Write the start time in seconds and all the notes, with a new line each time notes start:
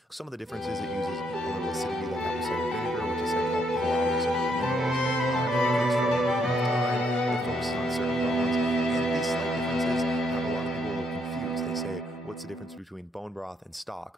0.50 E2 G4 B4 G5
0.65 B4
0.79 G4
0.92 B4
1.07 G4 B5
1.20 B4
1.33 E2 G4 A5
1.48 B4
1.61 G4 G5
1.75 B4 F#5
1.89 G4 G5
2.02 B4
2.16 E2 F#4 A4 A5
2.30 B4
2.44 A4 B5
2.58 B4
2.71 A4 F#5
2.84 B4 G5
2.97 E2 A4 A5
3.13 B4
3.28 A4
3.41 B4
3.53 A4
3.68 B4
3.78 E2 G4 B4 G5
3.95 B4
4.09 G4
4.22 B4
4.34 G4 B5
4.49 B4
4.61 C3 C5 A5
4.78 A4
4.90 C5 C6
5.05 A4
5.19 C5 B5
5.34 A4 A5
5.48 B2 B4 D5 B5
5.65 A4
5.80 B4 B5
5.95 A4
6.11 B4 A5
6.27 A4 G5
6.42 B2 B4 D#5 F#5
6.60 A4
6.76 B4
6.93 A4
7.12 B4
7.27 A4
7.45 E2 B3 G4 E5